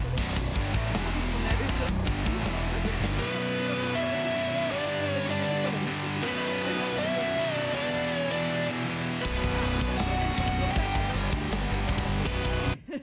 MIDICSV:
0, 0, Header, 1, 9, 480
1, 0, Start_track
1, 0, Key_signature, 2, "minor"
1, 0, Tempo, 377358
1, 224, Time_signature, 4, 2, 24, 8
1, 16215, End_track
2, 0, Start_track
2, 0, Title_t, "Lead electric guitar"
2, 0, Program_c, 0, 29
2, 4059, Note_on_c, 0, 71, 92
2, 5027, Note_on_c, 0, 76, 96
2, 5061, Note_off_c, 0, 71, 0
2, 5989, Note_off_c, 0, 76, 0
2, 5994, Note_on_c, 0, 74, 92
2, 6490, Note_off_c, 0, 74, 0
2, 6490, Note_on_c, 0, 73, 92
2, 6669, Note_off_c, 0, 73, 0
2, 6750, Note_on_c, 0, 74, 84
2, 7186, Note_off_c, 0, 74, 0
2, 7927, Note_on_c, 0, 71, 87
2, 8837, Note_off_c, 0, 71, 0
2, 8885, Note_on_c, 0, 76, 103
2, 9610, Note_off_c, 0, 76, 0
2, 9610, Note_on_c, 0, 74, 103
2, 9852, Note_off_c, 0, 74, 0
2, 9857, Note_on_c, 0, 74, 96
2, 10391, Note_off_c, 0, 74, 0
2, 10391, Note_on_c, 0, 73, 96
2, 10565, Note_off_c, 0, 73, 0
2, 10581, Note_on_c, 0, 74, 91
2, 11020, Note_off_c, 0, 74, 0
2, 11725, Note_on_c, 0, 71, 73
2, 12688, Note_on_c, 0, 78, 93
2, 12731, Note_off_c, 0, 71, 0
2, 13153, Note_off_c, 0, 78, 0
2, 13168, Note_on_c, 0, 78, 98
2, 13620, Note_off_c, 0, 78, 0
2, 13626, Note_on_c, 0, 79, 92
2, 14094, Note_off_c, 0, 79, 0
2, 15598, Note_on_c, 0, 71, 87
2, 16215, Note_off_c, 0, 71, 0
2, 16215, End_track
3, 0, Start_track
3, 0, Title_t, "String section"
3, 0, Program_c, 1, 48
3, 0, Note_on_c, 1, 52, 70
3, 0, Note_on_c, 1, 59, 62
3, 0, Note_on_c, 1, 66, 65
3, 0, Note_on_c, 1, 76, 81
3, 192, Note_off_c, 1, 76, 0
3, 199, Note_off_c, 1, 52, 0
3, 224, Note_on_c, 1, 73, 70
3, 236, Note_on_c, 1, 74, 77
3, 1179, Note_off_c, 1, 73, 0
3, 1181, Note_on_c, 1, 76, 81
3, 1182, Note_on_c, 1, 52, 76
3, 1185, Note_off_c, 1, 74, 0
3, 1871, Note_off_c, 1, 59, 0
3, 1896, Note_on_c, 1, 73, 66
3, 1898, Note_on_c, 1, 74, 76
3, 1901, Note_off_c, 1, 52, 0
3, 1901, Note_off_c, 1, 76, 0
3, 1909, Note_on_c, 1, 59, 76
3, 3096, Note_off_c, 1, 73, 0
3, 3098, Note_off_c, 1, 74, 0
3, 3133, Note_on_c, 1, 52, 73
3, 3135, Note_on_c, 1, 76, 79
3, 3840, Note_off_c, 1, 52, 0
3, 3841, Note_off_c, 1, 76, 0
3, 3843, Note_on_c, 1, 74, 69
3, 3852, Note_on_c, 1, 73, 65
3, 4037, Note_off_c, 1, 66, 0
3, 4056, Note_off_c, 1, 59, 0
3, 4079, Note_off_c, 1, 74, 0
3, 4084, Note_off_c, 1, 73, 0
3, 4093, Note_on_c, 1, 74, 85
3, 4094, Note_on_c, 1, 59, 83
3, 4102, Note_on_c, 1, 66, 70
3, 4108, Note_on_c, 1, 73, 70
3, 5984, Note_on_c, 1, 55, 79
3, 5986, Note_on_c, 1, 62, 73
3, 5992, Note_off_c, 1, 59, 0
3, 5992, Note_off_c, 1, 74, 0
3, 5995, Note_on_c, 1, 71, 88
3, 5996, Note_off_c, 1, 66, 0
3, 5996, Note_on_c, 1, 67, 70
3, 6000, Note_off_c, 1, 73, 0
3, 7898, Note_off_c, 1, 55, 0
3, 7899, Note_off_c, 1, 62, 0
3, 7903, Note_off_c, 1, 71, 0
3, 7904, Note_off_c, 1, 67, 0
3, 7927, Note_on_c, 1, 74, 90
3, 7929, Note_on_c, 1, 59, 80
3, 7935, Note_on_c, 1, 66, 77
3, 7941, Note_on_c, 1, 73, 72
3, 9829, Note_off_c, 1, 74, 0
3, 9833, Note_off_c, 1, 66, 0
3, 9836, Note_off_c, 1, 73, 0
3, 9849, Note_on_c, 1, 66, 72
3, 9854, Note_on_c, 1, 67, 94
3, 9864, Note_on_c, 1, 52, 81
3, 11749, Note_off_c, 1, 67, 0
3, 11754, Note_off_c, 1, 52, 0
3, 11757, Note_on_c, 1, 74, 87
3, 11764, Note_on_c, 1, 73, 71
3, 13628, Note_off_c, 1, 59, 0
3, 13640, Note_off_c, 1, 66, 0
3, 13655, Note_off_c, 1, 74, 0
3, 13658, Note_off_c, 1, 73, 0
3, 13685, Note_on_c, 1, 71, 83
3, 13688, Note_on_c, 1, 55, 85
3, 13694, Note_on_c, 1, 67, 70
3, 13699, Note_on_c, 1, 62, 70
3, 15571, Note_off_c, 1, 71, 0
3, 15572, Note_off_c, 1, 55, 0
3, 15575, Note_off_c, 1, 67, 0
3, 15578, Note_off_c, 1, 62, 0
3, 15604, Note_on_c, 1, 59, 77
3, 15605, Note_on_c, 1, 71, 69
3, 15611, Note_on_c, 1, 66, 72
3, 15615, Note_on_c, 1, 74, 85
3, 16215, Note_off_c, 1, 59, 0
3, 16215, Note_off_c, 1, 66, 0
3, 16215, Note_off_c, 1, 71, 0
3, 16215, Note_off_c, 1, 74, 0
3, 16215, End_track
4, 0, Start_track
4, 0, Title_t, "Lead electric guitar"
4, 0, Program_c, 2, 29
4, 4087, Note_on_c, 2, 59, 75
4, 4995, Note_off_c, 2, 59, 0
4, 5039, Note_on_c, 2, 64, 91
4, 5952, Note_off_c, 2, 64, 0
4, 5996, Note_on_c, 2, 62, 88
4, 6479, Note_off_c, 2, 62, 0
4, 6479, Note_on_c, 2, 61, 88
4, 6671, Note_off_c, 2, 61, 0
4, 6734, Note_on_c, 2, 62, 78
4, 7177, Note_off_c, 2, 62, 0
4, 7913, Note_on_c, 2, 59, 80
4, 8830, Note_off_c, 2, 59, 0
4, 8887, Note_on_c, 2, 64, 95
4, 9561, Note_off_c, 2, 64, 0
4, 9561, Note_on_c, 2, 62, 95
4, 9797, Note_off_c, 2, 62, 0
4, 9851, Note_on_c, 2, 62, 84
4, 10334, Note_off_c, 2, 62, 0
4, 10334, Note_on_c, 2, 61, 84
4, 10519, Note_off_c, 2, 61, 0
4, 10592, Note_on_c, 2, 62, 76
4, 11027, Note_off_c, 2, 62, 0
4, 11759, Note_on_c, 2, 59, 76
4, 12669, Note_off_c, 2, 59, 0
4, 12671, Note_on_c, 2, 66, 83
4, 13140, Note_off_c, 2, 66, 0
4, 13158, Note_on_c, 2, 66, 88
4, 13622, Note_off_c, 2, 66, 0
4, 13655, Note_on_c, 2, 67, 88
4, 14110, Note_off_c, 2, 67, 0
4, 15594, Note_on_c, 2, 59, 80
4, 16215, Note_off_c, 2, 59, 0
4, 16215, End_track
5, 0, Start_track
5, 0, Title_t, "Distorted electric guitar"
5, 0, Program_c, 3, 30
5, 4, Note_on_c, 3, 40, 60
5, 11, Note_on_c, 3, 47, 77
5, 186, Note_off_c, 3, 40, 0
5, 190, Note_off_c, 3, 47, 0
5, 246, Note_on_c, 3, 35, 92
5, 246, Note_on_c, 3, 42, 108
5, 250, Note_on_c, 3, 47, 110
5, 452, Note_off_c, 3, 35, 0
5, 455, Note_off_c, 3, 42, 0
5, 467, Note_on_c, 3, 35, 71
5, 470, Note_on_c, 3, 42, 76
5, 471, Note_off_c, 3, 47, 0
5, 659, Note_off_c, 3, 35, 0
5, 660, Note_off_c, 3, 42, 0
5, 707, Note_on_c, 3, 43, 89
5, 708, Note_on_c, 3, 50, 95
5, 719, Note_on_c, 3, 55, 109
5, 940, Note_off_c, 3, 43, 0
5, 941, Note_off_c, 3, 50, 0
5, 946, Note_off_c, 3, 55, 0
5, 947, Note_on_c, 3, 45, 99
5, 951, Note_on_c, 3, 52, 109
5, 961, Note_on_c, 3, 57, 111
5, 1168, Note_off_c, 3, 45, 0
5, 1171, Note_off_c, 3, 52, 0
5, 1173, Note_on_c, 3, 40, 99
5, 1181, Note_off_c, 3, 57, 0
5, 1186, Note_on_c, 3, 52, 108
5, 1188, Note_on_c, 3, 47, 105
5, 1895, Note_off_c, 3, 40, 0
5, 1900, Note_on_c, 3, 43, 89
5, 1903, Note_off_c, 3, 52, 0
5, 1904, Note_off_c, 3, 47, 0
5, 1911, Note_on_c, 3, 55, 89
5, 1912, Note_on_c, 3, 50, 99
5, 2136, Note_off_c, 3, 43, 0
5, 2139, Note_off_c, 3, 50, 0
5, 2141, Note_on_c, 3, 35, 97
5, 2144, Note_on_c, 3, 42, 98
5, 2145, Note_off_c, 3, 55, 0
5, 2155, Note_on_c, 3, 47, 112
5, 2376, Note_off_c, 3, 35, 0
5, 2379, Note_off_c, 3, 42, 0
5, 2387, Note_off_c, 3, 47, 0
5, 2392, Note_on_c, 3, 35, 64
5, 2394, Note_on_c, 3, 42, 71
5, 2585, Note_off_c, 3, 35, 0
5, 2586, Note_off_c, 3, 42, 0
5, 2618, Note_on_c, 3, 43, 86
5, 2629, Note_on_c, 3, 55, 102
5, 2635, Note_on_c, 3, 50, 108
5, 2846, Note_off_c, 3, 43, 0
5, 2851, Note_on_c, 3, 45, 96
5, 2861, Note_off_c, 3, 50, 0
5, 2863, Note_off_c, 3, 55, 0
5, 2866, Note_on_c, 3, 52, 104
5, 2868, Note_on_c, 3, 57, 106
5, 3106, Note_off_c, 3, 45, 0
5, 3106, Note_on_c, 3, 40, 106
5, 3108, Note_off_c, 3, 52, 0
5, 3108, Note_on_c, 3, 47, 114
5, 3115, Note_off_c, 3, 57, 0
5, 3115, Note_on_c, 3, 52, 113
5, 3819, Note_off_c, 3, 40, 0
5, 3824, Note_on_c, 3, 43, 86
5, 3827, Note_off_c, 3, 47, 0
5, 3830, Note_off_c, 3, 52, 0
5, 3835, Note_on_c, 3, 55, 93
5, 3842, Note_on_c, 3, 50, 92
5, 4050, Note_off_c, 3, 43, 0
5, 4055, Note_on_c, 3, 35, 94
5, 4070, Note_off_c, 3, 50, 0
5, 4070, Note_off_c, 3, 55, 0
5, 4075, Note_on_c, 3, 42, 97
5, 4091, Note_on_c, 3, 47, 106
5, 5251, Note_off_c, 3, 47, 0
5, 5256, Note_off_c, 3, 35, 0
5, 5266, Note_off_c, 3, 42, 0
5, 5266, Note_on_c, 3, 47, 87
5, 5289, Note_on_c, 3, 42, 78
5, 5295, Note_on_c, 3, 35, 71
5, 5500, Note_off_c, 3, 47, 0
5, 5503, Note_off_c, 3, 35, 0
5, 5512, Note_off_c, 3, 42, 0
5, 5518, Note_on_c, 3, 35, 76
5, 5535, Note_on_c, 3, 42, 83
5, 5541, Note_on_c, 3, 47, 82
5, 5978, Note_off_c, 3, 35, 0
5, 5983, Note_on_c, 3, 43, 97
5, 5989, Note_off_c, 3, 42, 0
5, 5994, Note_on_c, 3, 50, 94
5, 5999, Note_off_c, 3, 47, 0
5, 6011, Note_on_c, 3, 55, 101
5, 7181, Note_off_c, 3, 43, 0
5, 7186, Note_off_c, 3, 55, 0
5, 7187, Note_off_c, 3, 50, 0
5, 7201, Note_on_c, 3, 55, 90
5, 7217, Note_on_c, 3, 50, 84
5, 7231, Note_on_c, 3, 43, 71
5, 7430, Note_off_c, 3, 55, 0
5, 7436, Note_off_c, 3, 43, 0
5, 7438, Note_off_c, 3, 50, 0
5, 7451, Note_on_c, 3, 43, 85
5, 7459, Note_on_c, 3, 50, 85
5, 7478, Note_on_c, 3, 55, 84
5, 7915, Note_off_c, 3, 43, 0
5, 7919, Note_off_c, 3, 50, 0
5, 7928, Note_off_c, 3, 55, 0
5, 7936, Note_on_c, 3, 35, 99
5, 7941, Note_on_c, 3, 42, 107
5, 7957, Note_on_c, 3, 47, 101
5, 9113, Note_off_c, 3, 47, 0
5, 9118, Note_off_c, 3, 35, 0
5, 9121, Note_off_c, 3, 42, 0
5, 9129, Note_on_c, 3, 47, 94
5, 9146, Note_on_c, 3, 42, 81
5, 9166, Note_on_c, 3, 35, 68
5, 9345, Note_off_c, 3, 35, 0
5, 9354, Note_off_c, 3, 47, 0
5, 9356, Note_off_c, 3, 42, 0
5, 9361, Note_on_c, 3, 35, 78
5, 9371, Note_on_c, 3, 42, 87
5, 9389, Note_on_c, 3, 47, 97
5, 9830, Note_off_c, 3, 35, 0
5, 9835, Note_off_c, 3, 42, 0
5, 9844, Note_off_c, 3, 47, 0
5, 9844, Note_on_c, 3, 40, 91
5, 9861, Note_on_c, 3, 47, 95
5, 9873, Note_on_c, 3, 52, 100
5, 11021, Note_off_c, 3, 52, 0
5, 11031, Note_off_c, 3, 40, 0
5, 11036, Note_on_c, 3, 52, 86
5, 11039, Note_off_c, 3, 47, 0
5, 11054, Note_on_c, 3, 47, 78
5, 11066, Note_on_c, 3, 40, 73
5, 11267, Note_off_c, 3, 52, 0
5, 11273, Note_off_c, 3, 40, 0
5, 11276, Note_off_c, 3, 47, 0
5, 11288, Note_on_c, 3, 40, 71
5, 11301, Note_on_c, 3, 47, 79
5, 11316, Note_on_c, 3, 52, 80
5, 11745, Note_off_c, 3, 40, 0
5, 11750, Note_on_c, 3, 35, 95
5, 11759, Note_off_c, 3, 47, 0
5, 11766, Note_off_c, 3, 52, 0
5, 11773, Note_on_c, 3, 42, 95
5, 11785, Note_on_c, 3, 47, 104
5, 12939, Note_off_c, 3, 35, 0
5, 12951, Note_off_c, 3, 42, 0
5, 12953, Note_off_c, 3, 47, 0
5, 12968, Note_on_c, 3, 47, 81
5, 12978, Note_on_c, 3, 42, 74
5, 12993, Note_on_c, 3, 35, 74
5, 13176, Note_off_c, 3, 35, 0
5, 13190, Note_off_c, 3, 47, 0
5, 13191, Note_on_c, 3, 35, 76
5, 13195, Note_off_c, 3, 42, 0
5, 13215, Note_on_c, 3, 42, 91
5, 13224, Note_on_c, 3, 47, 83
5, 13659, Note_off_c, 3, 35, 0
5, 13671, Note_off_c, 3, 42, 0
5, 13676, Note_off_c, 3, 47, 0
5, 13682, Note_on_c, 3, 43, 91
5, 13692, Note_on_c, 3, 50, 103
5, 13711, Note_on_c, 3, 55, 106
5, 14857, Note_off_c, 3, 55, 0
5, 14859, Note_off_c, 3, 43, 0
5, 14864, Note_off_c, 3, 50, 0
5, 14872, Note_on_c, 3, 55, 88
5, 14896, Note_on_c, 3, 50, 77
5, 14907, Note_on_c, 3, 43, 74
5, 15086, Note_off_c, 3, 43, 0
5, 15096, Note_off_c, 3, 55, 0
5, 15101, Note_on_c, 3, 43, 73
5, 15108, Note_off_c, 3, 50, 0
5, 15127, Note_on_c, 3, 50, 78
5, 15138, Note_on_c, 3, 55, 84
5, 15568, Note_off_c, 3, 43, 0
5, 15575, Note_on_c, 3, 35, 89
5, 15581, Note_off_c, 3, 50, 0
5, 15586, Note_off_c, 3, 55, 0
5, 15598, Note_on_c, 3, 42, 102
5, 15604, Note_on_c, 3, 47, 117
5, 16215, Note_off_c, 3, 35, 0
5, 16215, Note_off_c, 3, 42, 0
5, 16215, Note_off_c, 3, 47, 0
5, 16215, End_track
6, 0, Start_track
6, 0, Title_t, "Distorted electric guitar"
6, 0, Program_c, 4, 30
6, 4769, Note_on_c, 4, 47, 83
6, 4792, Note_on_c, 4, 42, 87
6, 4807, Note_on_c, 4, 35, 68
6, 5493, Note_off_c, 4, 35, 0
6, 5493, Note_off_c, 4, 47, 0
6, 5504, Note_off_c, 4, 42, 0
6, 6701, Note_on_c, 4, 55, 93
6, 6724, Note_on_c, 4, 50, 83
6, 6736, Note_on_c, 4, 43, 76
6, 7420, Note_off_c, 4, 55, 0
6, 7432, Note_off_c, 4, 50, 0
6, 7435, Note_off_c, 4, 43, 0
6, 8632, Note_on_c, 4, 47, 99
6, 8658, Note_on_c, 4, 42, 71
6, 8674, Note_on_c, 4, 35, 73
6, 9335, Note_off_c, 4, 35, 0
6, 9346, Note_off_c, 4, 47, 0
6, 9359, Note_off_c, 4, 42, 0
6, 10543, Note_on_c, 4, 52, 83
6, 10562, Note_on_c, 4, 47, 77
6, 10578, Note_on_c, 4, 40, 76
6, 11237, Note_off_c, 4, 40, 0
6, 11260, Note_off_c, 4, 52, 0
6, 11262, Note_off_c, 4, 47, 0
6, 12474, Note_on_c, 4, 47, 89
6, 12494, Note_on_c, 4, 42, 84
6, 12505, Note_on_c, 4, 35, 68
6, 13181, Note_off_c, 4, 47, 0
6, 13188, Note_off_c, 4, 35, 0
6, 13192, Note_off_c, 4, 42, 0
6, 14378, Note_on_c, 4, 55, 89
6, 14401, Note_on_c, 4, 50, 83
6, 14424, Note_on_c, 4, 43, 82
6, 15087, Note_off_c, 4, 55, 0
6, 15093, Note_off_c, 4, 43, 0
6, 15099, Note_off_c, 4, 50, 0
6, 16215, End_track
7, 0, Start_track
7, 0, Title_t, "Distorted electric guitar"
7, 0, Program_c, 5, 30
7, 5026, Note_on_c, 5, 35, 71
7, 5033, Note_on_c, 5, 42, 88
7, 5052, Note_on_c, 5, 47, 78
7, 5979, Note_off_c, 5, 35, 0
7, 5985, Note_off_c, 5, 42, 0
7, 5995, Note_off_c, 5, 47, 0
7, 6958, Note_on_c, 5, 43, 77
7, 6972, Note_on_c, 5, 50, 78
7, 6991, Note_on_c, 5, 55, 85
7, 7905, Note_off_c, 5, 43, 0
7, 7916, Note_off_c, 5, 50, 0
7, 7925, Note_off_c, 5, 55, 0
7, 8874, Note_on_c, 5, 35, 77
7, 8889, Note_on_c, 5, 42, 81
7, 8904, Note_on_c, 5, 47, 82
7, 9827, Note_off_c, 5, 35, 0
7, 9834, Note_off_c, 5, 42, 0
7, 9842, Note_off_c, 5, 47, 0
7, 10795, Note_on_c, 5, 40, 76
7, 10809, Note_on_c, 5, 47, 74
7, 10823, Note_on_c, 5, 52, 82
7, 11743, Note_off_c, 5, 40, 0
7, 11752, Note_off_c, 5, 47, 0
7, 11759, Note_off_c, 5, 52, 0
7, 12709, Note_on_c, 5, 35, 72
7, 12731, Note_on_c, 5, 42, 67
7, 12737, Note_on_c, 5, 47, 79
7, 13657, Note_off_c, 5, 35, 0
7, 13668, Note_off_c, 5, 42, 0
7, 13671, Note_off_c, 5, 47, 0
7, 14640, Note_on_c, 5, 43, 74
7, 14649, Note_on_c, 5, 50, 87
7, 14660, Note_on_c, 5, 55, 86
7, 15576, Note_off_c, 5, 43, 0
7, 15580, Note_off_c, 5, 50, 0
7, 15586, Note_off_c, 5, 55, 0
7, 16215, End_track
8, 0, Start_track
8, 0, Title_t, "Picked electric bass"
8, 0, Program_c, 6, 34
8, 0, Note_on_c, 6, 28, 88
8, 206, Note_off_c, 6, 28, 0
8, 232, Note_on_c, 6, 23, 100
8, 453, Note_off_c, 6, 23, 0
8, 461, Note_on_c, 6, 23, 77
8, 687, Note_off_c, 6, 23, 0
8, 707, Note_on_c, 6, 31, 97
8, 931, Note_off_c, 6, 31, 0
8, 952, Note_on_c, 6, 33, 101
8, 1174, Note_off_c, 6, 33, 0
8, 1186, Note_on_c, 6, 28, 94
8, 1860, Note_off_c, 6, 28, 0
8, 1912, Note_on_c, 6, 31, 105
8, 2136, Note_off_c, 6, 31, 0
8, 2150, Note_on_c, 6, 23, 107
8, 2375, Note_off_c, 6, 23, 0
8, 2397, Note_on_c, 6, 23, 75
8, 2620, Note_off_c, 6, 23, 0
8, 2644, Note_on_c, 6, 31, 98
8, 2863, Note_off_c, 6, 31, 0
8, 2881, Note_on_c, 6, 33, 96
8, 3090, Note_off_c, 6, 33, 0
8, 3098, Note_on_c, 6, 28, 95
8, 3779, Note_off_c, 6, 28, 0
8, 3814, Note_on_c, 6, 31, 92
8, 4049, Note_off_c, 6, 31, 0
8, 11764, Note_on_c, 6, 23, 102
8, 11950, Note_off_c, 6, 23, 0
8, 12008, Note_on_c, 6, 23, 96
8, 12193, Note_off_c, 6, 23, 0
8, 12249, Note_on_c, 6, 23, 90
8, 12433, Note_off_c, 6, 23, 0
8, 12477, Note_on_c, 6, 35, 94
8, 12665, Note_off_c, 6, 35, 0
8, 12724, Note_on_c, 6, 23, 90
8, 13094, Note_off_c, 6, 23, 0
8, 13200, Note_on_c, 6, 23, 102
8, 13570, Note_off_c, 6, 23, 0
8, 13687, Note_on_c, 6, 31, 109
8, 13868, Note_off_c, 6, 31, 0
8, 13928, Note_on_c, 6, 31, 90
8, 14109, Note_off_c, 6, 31, 0
8, 14168, Note_on_c, 6, 31, 98
8, 14348, Note_off_c, 6, 31, 0
8, 14398, Note_on_c, 6, 38, 100
8, 14581, Note_off_c, 6, 38, 0
8, 14632, Note_on_c, 6, 31, 88
8, 14817, Note_off_c, 6, 31, 0
8, 14890, Note_on_c, 6, 31, 93
8, 15067, Note_off_c, 6, 31, 0
8, 15118, Note_on_c, 6, 26, 99
8, 15299, Note_off_c, 6, 26, 0
8, 15359, Note_on_c, 6, 31, 98
8, 15539, Note_off_c, 6, 31, 0
8, 15834, Note_on_c, 6, 23, 92
8, 16015, Note_off_c, 6, 23, 0
8, 16093, Note_on_c, 6, 23, 96
8, 16215, Note_off_c, 6, 23, 0
8, 16215, End_track
9, 0, Start_track
9, 0, Title_t, "Drums"
9, 225, Note_on_c, 9, 36, 105
9, 231, Note_on_c, 9, 49, 104
9, 231, Note_on_c, 9, 52, 63
9, 352, Note_off_c, 9, 36, 0
9, 358, Note_off_c, 9, 49, 0
9, 358, Note_off_c, 9, 52, 0
9, 463, Note_on_c, 9, 36, 93
9, 591, Note_off_c, 9, 36, 0
9, 707, Note_on_c, 9, 36, 114
9, 716, Note_on_c, 9, 52, 64
9, 835, Note_off_c, 9, 36, 0
9, 843, Note_off_c, 9, 52, 0
9, 945, Note_on_c, 9, 36, 117
9, 1072, Note_off_c, 9, 36, 0
9, 1190, Note_on_c, 9, 52, 64
9, 1206, Note_on_c, 9, 38, 109
9, 1318, Note_off_c, 9, 52, 0
9, 1333, Note_off_c, 9, 38, 0
9, 1676, Note_on_c, 9, 52, 66
9, 1803, Note_off_c, 9, 52, 0
9, 1916, Note_on_c, 9, 36, 103
9, 2043, Note_off_c, 9, 36, 0
9, 2147, Note_on_c, 9, 52, 68
9, 2152, Note_on_c, 9, 36, 112
9, 2274, Note_off_c, 9, 52, 0
9, 2279, Note_off_c, 9, 36, 0
9, 2397, Note_on_c, 9, 36, 85
9, 2524, Note_off_c, 9, 36, 0
9, 2636, Note_on_c, 9, 36, 116
9, 2641, Note_on_c, 9, 52, 69
9, 2764, Note_off_c, 9, 36, 0
9, 2768, Note_off_c, 9, 52, 0
9, 2878, Note_on_c, 9, 36, 112
9, 3005, Note_off_c, 9, 36, 0
9, 3112, Note_on_c, 9, 52, 66
9, 3127, Note_on_c, 9, 38, 104
9, 3239, Note_off_c, 9, 52, 0
9, 3254, Note_off_c, 9, 38, 0
9, 3623, Note_on_c, 9, 38, 74
9, 3750, Note_off_c, 9, 38, 0
9, 3863, Note_on_c, 9, 38, 94
9, 3990, Note_off_c, 9, 38, 0
9, 11764, Note_on_c, 9, 36, 119
9, 11764, Note_on_c, 9, 49, 113
9, 11764, Note_on_c, 9, 52, 64
9, 11891, Note_off_c, 9, 49, 0
9, 11891, Note_off_c, 9, 52, 0
9, 11892, Note_off_c, 9, 36, 0
9, 12004, Note_on_c, 9, 36, 84
9, 12131, Note_off_c, 9, 36, 0
9, 12251, Note_on_c, 9, 52, 63
9, 12378, Note_off_c, 9, 52, 0
9, 12481, Note_on_c, 9, 36, 89
9, 12608, Note_off_c, 9, 36, 0
9, 12704, Note_on_c, 9, 52, 61
9, 12719, Note_on_c, 9, 38, 116
9, 12831, Note_off_c, 9, 52, 0
9, 12847, Note_off_c, 9, 38, 0
9, 13189, Note_on_c, 9, 52, 66
9, 13201, Note_on_c, 9, 36, 98
9, 13316, Note_off_c, 9, 52, 0
9, 13326, Note_off_c, 9, 36, 0
9, 13326, Note_on_c, 9, 36, 87
9, 13453, Note_off_c, 9, 36, 0
9, 13676, Note_on_c, 9, 52, 67
9, 13686, Note_on_c, 9, 36, 109
9, 13804, Note_off_c, 9, 52, 0
9, 13814, Note_off_c, 9, 36, 0
9, 13930, Note_on_c, 9, 36, 92
9, 14057, Note_off_c, 9, 36, 0
9, 14167, Note_on_c, 9, 52, 72
9, 14295, Note_off_c, 9, 52, 0
9, 14406, Note_on_c, 9, 36, 92
9, 14534, Note_off_c, 9, 36, 0
9, 14647, Note_on_c, 9, 52, 69
9, 14662, Note_on_c, 9, 38, 121
9, 14774, Note_off_c, 9, 52, 0
9, 14790, Note_off_c, 9, 38, 0
9, 15121, Note_on_c, 9, 36, 93
9, 15121, Note_on_c, 9, 52, 72
9, 15240, Note_off_c, 9, 36, 0
9, 15240, Note_on_c, 9, 36, 90
9, 15248, Note_off_c, 9, 52, 0
9, 15368, Note_off_c, 9, 36, 0
9, 15597, Note_on_c, 9, 52, 65
9, 15597, Note_on_c, 9, 57, 108
9, 15599, Note_on_c, 9, 36, 119
9, 15724, Note_off_c, 9, 52, 0
9, 15724, Note_off_c, 9, 57, 0
9, 15726, Note_off_c, 9, 36, 0
9, 15837, Note_on_c, 9, 36, 93
9, 15964, Note_off_c, 9, 36, 0
9, 16086, Note_on_c, 9, 52, 67
9, 16213, Note_off_c, 9, 52, 0
9, 16215, End_track
0, 0, End_of_file